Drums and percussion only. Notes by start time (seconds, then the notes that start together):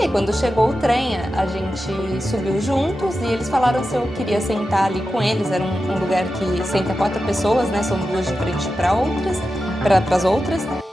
0.19 low bongo, shaker
0.32 shaker
0.45 shaker
0.70 shaker
0.83 shaker
0.96 low bongo
1.22 shaker
1.35 shaker
1.73 low bongo, shaker
1.86 shaker
2.24 shaker
2.37 shaker
2.50 low bongo, shaker
2.76 shaker
2.89 shaker
3.02 shaker
3.27 low bongo, shaker
3.40 shaker
3.78 shaker
3.91 shaker
4.04 low bongo
4.30 shaker
4.42 shaker
4.55 shaker
4.81 low bongo, shaker
4.94 shaker
5.32 low bongo, shaker
5.45 shaker
5.83 shaker
5.96 shaker
6.09 low bongo
6.35 shaker
6.47 shaker
6.60 shaker
6.86 low bongo, shaker
6.99 shaker
7.37 shaker
7.50 shaker
7.63 low bongo
7.88 shaker
8.01 shaker
8.40 low bongo, shaker
8.52 shaker
8.65 shaker
8.91 shaker
9.04 shaker
9.17 low bongo
9.42 shaker
9.55 shaker
9.93 low bongo, shaker
10.06 shaker
10.45 shaker
10.58 shaker
10.70 low bongo, shaker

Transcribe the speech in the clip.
aí, quando chegou o trem, a gente subiu juntos e eles falaram se eu queria sentar ali com eles. Era um, um lugar que senta quatro pessoas, né? São duas de frente para outras, para as outras.